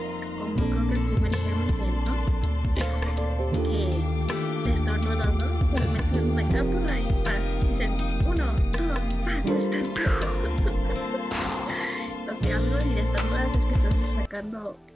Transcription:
0.00 0.67 F2 medium
0.00 0.58 F3 medium
0.00 0.60 G3 medium
0.00 0.57 A#3 medium
0.00 0.58 A#3 medium
0.00 0.61 C4 medium
0.00 0.18 D#4 medium
0.00 0.17 A#4 loud
0.00 0.57 D#5 medium
0.00 0.54 F5 medium
0.00 0.55 A#5 medium
0.00 0.55 C6 medium
0.55 1.14 A#1 loud
0.55 3.49 A#2 medium
0.55 3.50 A#3 medium
0.55 3.51 A#3 medium
0.55 4.08 A#3 medium
0.55 3.51 C4 medium
0.55 3.51 D5 medium
0.55 3.51 A5 medium
0.55 3.51 C6 medium
0.55 kick loud
0.55 closed hi-hat medium
0.60 3.51 D4 medium
0.60 2.78 A4 medium
0.95 1.32 A4 medium
0.95 closed hi-hat medium
1.17 1.67 F2 loud
1.17 kick medium
1.32 2.06 D4 medium
1.32 2.80 A4 medium
1.32 3.64 C5 medium
1.32 cross-stick loud
1.32 closed hi-hat medium
1.69 2.26 A#1 loud
1.69 kick medium
1.69 closed hi-hat medium
2.06 3.91 D4 medium
2.06 closed hi-hat medium
2.28 2.42 A#1 loud
2.28 kick medium
2.43 2.64 D2 loud
2.43 closed hi-hat medium
2.65 3.51 D2 medium
2.65 kick medium
2.80 4.29 A4 medium
2.80 3.16 C5 medium
2.80 3.16 F5 medium
2.80 cross-stick loud
2.80 closed hi-hat medium
3.02 cross-stick loud
3.17 3.38 A4 medium
3.17 3.38 D5 medium
3.17 closed hi-hat medium
3.39 3.55 G4 medium
3.39 3.74 C5 medium
3.52 4.14 D#2 loud
3.52 6.08 D#3 medium
3.52 6.50 D#3 medium
3.52 6.09 A#3 medium
3.52 6.10 D4 medium
3.52 6.10 F4 medium
3.52 6.48 A4 medium
3.52 9.43 F5 medium
3.52 9.43 G5 medium
3.52 6.48 D6 medium
3.52 closed hi-hat medium
3.56 6.11 G4 medium
3.56 6.11 A4 medium
3.91 4.28 D4 medium
3.91 closed hi-hat medium
4.13 4.28 D2 loud
4.28 5.02 A3 medium
4.28 5.76 D4 medium
4.28 6.88 G4 medium
4.28 cross-stick loud
4.28 closed hi-hat medium
4.65 5.22 D#2 loud
4.65 kick medium
4.65 closed hi-hat medium
5.03 6.59 A3 medium
5.03 closed hi-hat medium
5.24 5.60 D#2 loud
5.24 kick medium
5.40 closed hi-hat medium
5.61 5.97 D#2 loud
5.61 kick medium
5.77 6.59 D4 medium
5.77 cross-stick loud
5.77 closed hi-hat medium
5.99 6.49 D#2 loud
5.99 kick medium
5.99 cross-stick loud
6.12 6.50 D#3 medium
6.12 6.50 A#3 medium
6.12 6.51 D4 medium
6.12 6.51 F4 medium
6.12 6.51 G4 medium
6.12 6.51 A4 medium
6.12 open hi-hat medium
6.48 7.07 F1 loud
6.48 9.42 F3 medium
6.48 9.50 F3 medium
6.48 12.39 A#3 medium
6.48 9.42 C4 medium
6.48 9.43 D#4 medium
6.48 9.44 D#6 medium
6.48 kick medium
6.48 closed hi-hat medium
6.53 9.44 G4 medium
6.53 9.45 A#4 medium
6.88 7.25 G4 medium
6.88 closed hi-hat medium
7.10 7.60 F1 loud
7.10 kick medium
7.25 7.98 D#4 medium
7.25 8.73 G4 medium
7.25 10.22 A#4 medium
7.25 cross-stick loud
7.25 closed hi-hat medium
7.61 8.18 F1 loud
7.61 kick medium
7.61 closed hi-hat medium
7.99 9.56 D#4 medium
7.99 closed hi-hat medium
8.20 8.36 F1 loud
8.20 kick medium
8.36 8.57 C2 loud
8.36 closed hi-hat medium
8.58 9.44 F1 loud
8.58 kick medium
8.73 9.84 G4 medium
8.73 cross-stick loud
8.73 closed hi-hat medium
8.96 cross-stick loud
9.10 closed hi-hat medium
9.44 12.38 G3 medium
9.44 12.43 G3 medium
9.44 12.39 D4 medium
9.44 12.39 F4 medium
9.44 12.40 A4 medium
9.44 12.40 F5 medium
9.44 12.40 A5 medium
9.44 12.40 C6 medium
9.44 closed hi-hat medium
9.49 12.40 A#4 medium
9.49 12.41 C5 loud
9.84 10.21 F4 medium
9.84 closed hi-hat medium
10.06 10.44 G1 loud
10.06 kick medium
10.21 10.95 C4 medium
10.21 11.69 F4 medium
10.21 12.83 A#4 medium
10.21 cross-stick loud
10.21 closed hi-hat medium
10.43 10.57 D2 medium
10.58 10.94 G1 loud
10.58 kick medium
10.58 closed hi-hat medium
10.95 14.26 C4 medium
11.69 12.80 F4 medium
12.41 13.51 A#1 loud
12.41 14.26 A#2 medium
12.41 14.26 F3 medium
12.41 14.26 A#3 medium
12.41 14.26 D4 medium
12.41 14.26 D5 medium
12.41 14.26 A5 medium
12.41 14.26 C6 medium
12.41 kick loud
12.41 closed hi-hat medium
12.41 crash medium
12.45 14.26 A4 medium
12.45 14.26 C5 medium
12.80 14.26 A4 medium
12.80 closed hi-hat medium
13.18 14.26 C5 medium
13.18 clap loud
13.18 closed hi-hat medium
13.54 14.26 A#1 loud
13.54 kick medium
13.54 closed hi-hat medium
13.75 kick medium
13.91 kick medium
13.91 closed hi-hat medium

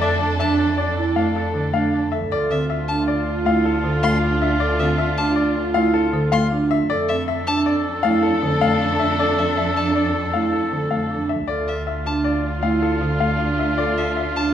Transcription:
0.00 2.19 F2 medium
0.00 2.08 D4 medium
0.00 0.15 D4 medium
0.00 2.08 A4 medium
0.00 0.26 D5 medium
0.00 0.16 E5 medium
0.20 0.34 D4 medium
0.40 0.65 D4 medium
0.40 0.53 D4 medium
0.40 0.65 E5 medium
0.40 0.54 A5 medium
0.59 0.72 D4 medium
0.78 0.91 D4 medium
0.78 1.03 D5 medium
0.96 1.10 D4 medium
0.96 1.22 E4 medium
1.16 1.41 A3 medium
1.16 1.30 D4 soft
1.16 1.41 F5 medium
1.35 1.49 D4 soft
1.35 1.60 A4 medium
1.54 1.79 D3 medium
1.54 1.68 D4 soft
1.73 1.98 A3 medium
1.73 1.98 D4 medium
1.73 1.88 D4 soft
1.73 1.98 F5 medium
1.93 2.06 D4 soft
2.12 2.30 A4 medium
2.12 2.37 E5 medium
2.30 6.78 D2 medium
2.30 6.66 D4 medium
2.30 6.66 F4 medium
2.30 6.67 F4 medium
2.30 2.56 A4 medium
2.30 2.56 D5 medium
2.50 2.75 D3 medium
2.50 2.75 C4 medium
2.50 2.65 E5 medium
2.70 2.94 E5 medium
2.88 3.13 D4 medium
2.88 3.03 A5 medium
3.08 3.32 D5 medium
3.28 3.52 F4 medium
3.46 3.70 A3 medium
3.46 3.71 E4 medium
3.46 3.71 F5 medium
3.65 3.90 A4 medium
3.84 4.09 D3 medium
3.84 4.09 A4 medium
4.03 4.28 A3 medium
4.03 4.28 F5 medium
4.03 4.17 C6 medium
4.23 4.47 D4 medium
4.42 4.66 E5 medium
4.60 4.85 A4 medium
4.60 4.85 D5 medium
4.79 5.04 D3 medium
4.79 5.04 C4 medium
4.79 4.94 E5 medium
4.98 5.23 E5 medium
5.18 5.43 D4 medium
5.18 5.32 A5 medium
5.36 5.61 D5 medium
5.56 5.81 F4 medium
5.74 6.00 A3 medium
5.74 6.00 E4 medium
5.74 6.00 F5 medium
5.94 6.19 A4 medium
6.13 6.38 D3 medium
6.13 6.38 A4 medium
6.32 6.57 A3 medium
6.32 6.57 F5 medium
6.32 6.47 C6 medium
6.52 6.76 D4 medium
6.71 6.95 E5 medium
6.89 11.37 F2 medium
6.89 11.25 D4 medium
6.89 11.25 A4 medium
6.89 7.15 A4 medium
6.89 11.25 A4 medium
6.89 7.14 D5 medium
7.09 7.34 C4 medium
7.09 7.23 E5 medium
7.28 7.53 E5 medium
7.47 7.72 D4 medium
7.47 7.61 A5 medium
7.66 7.91 D5 medium
8.03 8.29 A3 medium
8.03 8.29 E4 medium
8.03 8.29 F5 medium
8.23 8.48 A4 medium
8.43 8.67 D3 medium
8.43 8.67 A4 medium
8.61 8.86 A3 medium
8.61 8.86 F5 medium
8.81 9.06 D4 medium
9.00 9.24 E5 medium
9.19 9.44 A4 medium
9.19 9.44 D5 medium
9.38 9.63 C4 medium
9.38 9.52 E5 medium
9.57 9.82 E5 medium
9.76 10.01 D4 medium
9.76 9.91 A5 medium
9.95 10.20 D5 medium
10.33 10.59 A3 medium
10.33 10.59 E4 medium
10.33 10.58 F5 medium
10.53 10.78 A4 medium
10.72 10.97 D3 medium
10.72 10.97 A4 medium
10.91 11.16 A3 medium
10.91 11.16 F5 medium
11.11 11.35 D4 medium
11.29 11.54 E5 medium
11.48 14.53 D2 medium
11.48 14.53 D4 medium
11.48 14.53 F4 medium
11.48 11.73 A4 medium
11.48 11.73 D5 medium
11.68 11.82 E5 medium
11.87 12.11 E5 medium
12.06 12.31 D4 medium
12.06 12.20 A5 medium
12.24 12.49 D5 medium
12.63 12.88 A3 medium
12.63 12.88 E4 medium
12.63 12.88 F5 medium
12.82 13.07 A4 medium
13.01 13.26 D3 medium
13.01 13.26 A4 medium
13.20 13.45 A3 medium
13.20 13.45 F5 medium
13.40 13.64 D4 medium
13.59 13.83 E5 medium
13.78 14.03 A4 medium
13.78 14.02 D5 medium
13.98 14.12 E5 medium
14.17 14.41 E5 medium
14.35 14.53 D4 medium
14.35 14.50 A5 medium

